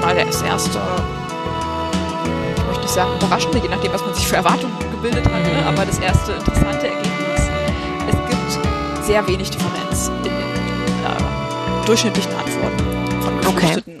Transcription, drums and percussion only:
0.02 closed hi-hat medium
0.34 closed hi-hat medium
0.65 snare loud
0.65 closed hi-hat loud
0.65 tambourine medium
0.97 kick loud
0.97 closed hi-hat medium
1.29 closed hi-hat medium
1.61 closed hi-hat medium
1.93 snare loud
1.93 closed hi-hat loud
1.93 tambourine medium
2.09 closed hi-hat medium
2.25 closed hi-hat medium
2.57 kick loud
2.57 closed hi-hat medium
2.89 closed hi-hat medium
3.21 snare loud
3.21 closed hi-hat loud
3.21 tambourine medium
3.53 kick loud
3.53 closed hi-hat medium
3.85 closed hi-hat medium
4.17 kick medium
4.17 closed hi-hat medium
4.33 closed hi-hat medium
4.49 snare loud
4.49 closed hi-hat loud
4.49 tambourine medium
4.81 closed hi-hat medium
5.12 kick loud
5.12 closed hi-hat medium
5.45 closed hi-hat medium
5.76 snare loud
5.76 closed hi-hat loud
5.76 tambourine medium
6.08 kick loud
6.08 closed hi-hat medium
6.40 closed hi-hat medium
6.73 closed hi-hat medium
7.04 snare loud
7.04 closed hi-hat loud
7.04 tambourine medium
7.20 closed hi-hat medium
7.37 closed hi-hat medium
7.68 kick loud
7.68 closed hi-hat medium
8.00 closed hi-hat medium
8.32 snare loud
8.32 closed hi-hat loud
8.32 tambourine medium
8.64 kick loud
8.64 closed hi-hat medium
8.96 closed hi-hat medium
9.28 kick medium
9.28 closed hi-hat medium
9.60 snare loud
9.60 closed hi-hat loud
9.60 tambourine medium
9.76 closed hi-hat medium
9.92 kick loud
9.92 closed hi-hat medium
10.24 closed hi-hat medium
10.56 closed hi-hat medium
10.87 snare loud
10.87 closed hi-hat loud
10.87 tambourine medium
11.19 kick loud
11.19 closed hi-hat medium
11.51 closed hi-hat medium
11.83 closed hi-hat medium
12.15 snare loud
12.15 closed hi-hat loud
12.15 tambourine medium
12.31 closed hi-hat medium
12.47 closed hi-hat medium
12.79 kick loud
12.79 closed hi-hat medium
13.11 closed hi-hat medium
13.42 snare loud
13.42 closed hi-hat loud
13.42 tambourine medium

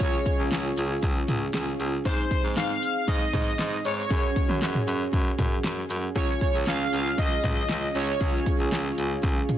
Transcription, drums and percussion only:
0.00 kick loud
0.00 closed hi-hat medium
0.26 kick medium
0.26 closed hi-hat medium
0.51 snare loud
0.51 closed hi-hat medium
0.77 closed hi-hat medium
1.03 kick medium
1.03 closed hi-hat medium
1.28 closed hi-hat medium
1.28 mid tom loud
1.54 snare loud
1.54 closed hi-hat medium
1.80 closed hi-hat medium
2.05 kick loud
2.05 closed hi-hat medium
2.31 kick medium
2.31 closed hi-hat medium
2.57 snare loud
2.57 closed hi-hat medium
2.83 closed hi-hat medium
3.08 kick medium
3.08 closed hi-hat medium
3.33 kick medium
3.33 closed hi-hat medium
3.33 mid tom medium
3.59 snare loud
3.59 closed hi-hat medium
3.85 closed hi-hat medium
4.11 kick loud
4.11 closed hi-hat medium
4.36 kick medium
4.36 closed hi-hat medium
4.49 mid tom loud
4.62 snare loud
4.62 closed hi-hat medium
4.75 mid tom medium
4.88 closed hi-hat medium
5.13 kick medium
5.13 closed hi-hat medium
5.39 kick medium
5.39 closed hi-hat medium
5.39 mid tom medium
5.64 snare loud
5.64 closed hi-hat medium
5.90 closed hi-hat medium
6.16 kick loud
6.16 closed hi-hat medium
6.41 kick medium
6.41 closed hi-hat medium
6.67 snare loud
6.67 closed hi-hat medium
6.93 closed hi-hat medium
7.18 kick medium
7.18 closed hi-hat medium
7.44 kick medium
7.44 closed hi-hat medium
7.44 mid tom loud
7.69 snare loud
7.69 closed hi-hat medium
7.95 closed hi-hat medium
8.21 kick loud
8.21 closed hi-hat medium
8.46 kick medium
8.46 closed hi-hat medium
8.72 snare loud
8.72 closed hi-hat medium
8.98 closed hi-hat medium
9.23 kick medium
9.23 closed hi-hat medium
9.49 closed hi-hat medium
9.49 mid tom medium

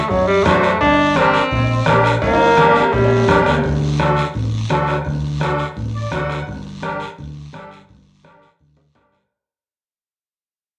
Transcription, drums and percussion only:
0.10 bombo low medium
0.10 cowbell medium
0.10 high conga soft
0.10 long guiro medium
0.46 bombo rim medium
0.46 cowbell medium
0.46 high conga medium
0.46 low conga medium
0.46 short guiro medium
0.63 bombo rim medium
0.63 short guiro medium
0.81 bombo low medium
0.81 cowbell loud
0.81 high conga soft
0.81 long guiro medium
1.15 bombo rim medium
1.15 cowbell medium
1.15 high conga medium
1.15 short guiro medium
1.34 short guiro medium
1.51 bombo low medium
1.51 cowbell medium
1.51 high conga soft
1.51 long guiro medium
1.86 bombo rim medium
1.86 cowbell medium
1.86 high conga medium
1.86 low timbale medium
1.86 short guiro medium
2.04 bombo rim medium
2.04 short guiro medium
2.22 bombo low medium
2.22 cowbell loud
2.22 high conga soft
2.22 high timbale medium
2.22 long guiro medium
2.34 high timbale medium
2.46 high timbale medium
2.57 bombo rim medium
2.57 cowbell medium
2.57 high conga medium
2.57 short guiro medium
2.69 low timbale medium
2.75 short guiro medium
2.81 low timbale medium
2.92 bombo low medium
2.92 cowbell medium
2.92 high conga soft
2.92 low timbale medium
2.92 long guiro medium
3.04 low timbale medium
3.16 low timbale medium
3.28 bombo low medium
3.28 bombo rim medium
3.28 cowbell medium
3.28 high conga medium
3.28 low conga medium
3.28 low timbale medium
3.28 short guiro medium
3.41 low timbale medium
3.46 bombo rim medium
3.46 short guiro medium
3.52 low timbale medium
3.64 bombo low medium
3.64 high conga soft
3.64 long guiro medium
3.99 bombo rim medium
3.99 high conga medium
3.99 short guiro medium
4.17 short guiro medium
4.34 bombo low medium
4.34 high conga soft
4.34 long guiro medium
4.69 bombo rim medium
4.69 high conga medium
4.69 short guiro medium
4.87 bombo rim medium
4.87 short guiro medium
5.05 bombo low medium
5.05 high conga soft
5.05 long guiro medium
5.40 bombo rim medium
5.40 high conga medium
5.40 short guiro medium
5.58 short guiro medium
5.76 bombo low medium
5.76 high conga soft
5.76 long guiro medium
6.11 bombo low medium
6.11 bombo rim medium
6.11 high conga medium
6.11 short guiro medium
6.29 bombo rim medium
6.29 short guiro medium
6.47 bombo low medium
6.47 high conga soft
6.47 long guiro medium
6.82 bombo rim medium
6.82 high conga medium
6.82 short guiro medium
7.00 short guiro medium
7.18 bombo low medium
7.18 high conga soft
7.18 long guiro medium
7.53 bombo rim medium
7.53 high conga medium
7.53 short guiro medium
7.71 short guiro medium
7.89 bombo low medium
7.89 high conga soft
7.89 long guiro medium
8.24 bombo rim medium
8.24 high conga medium
8.24 short guiro medium
8.42 short guiro medium
8.59 bombo low medium
8.59 high conga soft
8.59 long guiro medium
8.77 high conga medium
8.95 bombo low medium
8.95 bombo rim medium
8.95 low conga medium
8.95 short guiro medium
9.12 bombo rim medium
9.12 low conga medium
9.12 short guiro medium

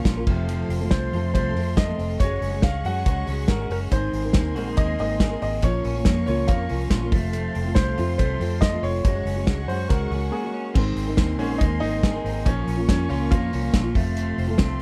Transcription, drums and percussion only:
0.05 kick loud
0.05 snare loud
0.05 hi-hat pedal medium
0.05 ride medium
0.27 kick loud
0.27 crash medium
0.49 hi-hat pedal medium
0.49 ride medium
0.70 open hi-hat medium
0.91 kick loud
0.91 snare loud
0.91 hi-hat pedal medium
0.91 ride medium
1.13 open hi-hat medium
1.35 kick loud
1.35 hi-hat pedal medium
1.35 ride medium
1.56 open hi-hat medium
1.77 kick loud
1.77 snare loud
1.77 hi-hat pedal medium
1.77 ride medium
1.99 open hi-hat medium
2.20 kick loud
2.20 hi-hat pedal medium
2.20 ride medium
2.42 open hi-hat medium
2.62 kick loud
2.62 snare loud
2.62 hi-hat pedal medium
2.62 ride medium
2.85 open hi-hat medium
3.06 kick loud
3.06 hi-hat pedal medium
3.06 ride medium
3.27 open hi-hat medium
3.48 kick loud
3.48 snare loud
3.48 hi-hat pedal medium
3.48 ride medium
3.70 open hi-hat medium
3.91 kick loud
3.91 hi-hat pedal medium
3.91 ride medium
4.13 open hi-hat medium
4.33 kick loud
4.33 snare loud
4.33 hi-hat pedal medium
4.33 ride medium
4.56 open hi-hat medium
4.77 kick loud
4.77 hi-hat pedal medium
4.77 ride medium
4.99 open hi-hat medium
5.20 kick loud
5.20 snare loud
5.20 hi-hat pedal medium
5.20 ride medium
5.42 open hi-hat medium
5.62 kick loud
5.62 hi-hat pedal medium
5.62 ride medium
5.84 open hi-hat medium
6.05 kick loud
6.05 snare loud
6.05 hi-hat pedal medium
6.05 ride medium
6.27 open hi-hat medium
6.48 kick loud
6.48 hi-hat pedal medium
6.48 ride medium
6.69 open hi-hat medium
6.90 kick loud
6.90 snare loud
6.90 hi-hat pedal medium
6.90 ride medium
7.12 kick loud
7.12 open hi-hat medium
7.33 hi-hat pedal medium
7.33 ride medium
7.55 open hi-hat medium
7.75 kick loud
7.75 snare loud
7.75 hi-hat pedal medium
7.75 ride medium
7.98 open hi-hat medium
8.19 kick loud
8.19 hi-hat pedal medium
8.19 ride medium
8.41 open hi-hat medium
8.62 kick loud
8.62 snare loud
8.62 hi-hat pedal medium
8.62 ride medium
8.84 open hi-hat medium
9.05 kick loud
9.05 hi-hat pedal medium
9.05 ride medium
9.27 open hi-hat medium
9.47 kick loud
9.47 snare loud
9.47 hi-hat pedal medium
9.47 ride medium
9.69 open hi-hat medium
9.90 kick loud
9.90 hi-hat pedal medium
9.90 ride medium
10.12 open hi-hat medium
10.75 kick loud
10.75 crash loud
10.96 open hi-hat medium
11.17 kick loud
11.17 snare loud
11.17 hi-hat pedal medium
11.17 ride medium
11.39 open hi-hat medium
11.61 kick loud
11.61 hi-hat pedal medium
11.61 ride medium
11.82 open hi-hat medium
12.03 kick loud
12.03 snare loud
12.03 hi-hat pedal medium
12.03 ride medium
12.26 open hi-hat medium
12.46 kick loud
12.46 hi-hat pedal medium
12.46 ride medium
12.68 open hi-hat medium
12.89 kick loud
12.89 snare loud
12.89 hi-hat pedal medium
12.89 ride medium
13.10 open hi-hat medium
13.31 kick loud
13.31 hi-hat pedal medium
13.31 ride medium
13.53 open hi-hat medium
13.74 kick loud
13.74 snare loud
13.74 hi-hat pedal medium
13.74 ride medium
13.95 kick loud
13.95 open hi-hat medium
14.17 hi-hat pedal medium
14.17 ride medium
14.38 open hi-hat medium
14.58 kick loud
14.58 snare loud
14.58 hi-hat pedal medium
14.58 ride medium

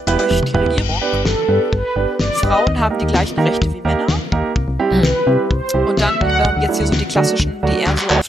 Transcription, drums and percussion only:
0.07 closed hi-hat medium
0.19 closed hi-hat medium
0.31 high tom medium
0.43 mid tom medium
0.55 mid tom loud
0.66 floor tom loud
0.78 kick loud
0.78 crash medium
1.25 snare loud
1.73 kick loud
2.19 snare loud
2.43 kick medium
2.67 kick loud
3.14 snare loud
3.62 kick loud
4.08 snare loud
4.32 kick medium
4.56 kick loud
5.03 snare loud
5.51 kick loud
5.97 snare loud
6.21 kick medium
6.45 kick loud
6.92 snare loud
7.40 kick loud
7.87 clap medium
7.98 clap medium
8.10 clap medium

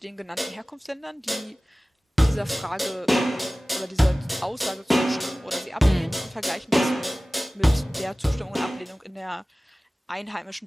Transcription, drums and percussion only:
0.37 closed hi-hat medium
1.28 closed hi-hat medium
2.18 kick loud
2.18 closed hi-hat medium
2.49 closed hi-hat medium
2.79 closed hi-hat medium
3.08 snare loud
3.08 closed hi-hat medium
3.39 closed hi-hat medium
3.69 closed hi-hat medium
3.98 kick loud
3.98 closed hi-hat medium
4.29 closed hi-hat medium
4.60 closed hi-hat medium
4.90 snare loud
4.90 closed hi-hat medium
5.20 closed hi-hat medium
5.51 closed hi-hat medium
5.81 kick loud
5.81 closed hi-hat medium
6.12 closed hi-hat medium
6.43 closed hi-hat medium
6.72 snare loud
6.72 closed hi-hat medium
7.03 closed hi-hat medium
7.33 closed hi-hat medium
7.64 kick loud
7.64 closed hi-hat medium
7.94 closed hi-hat medium
8.24 kick medium
8.24 closed hi-hat medium
8.55 snare loud
8.55 closed hi-hat medium
8.86 closed hi-hat medium
9.17 closed hi-hat medium

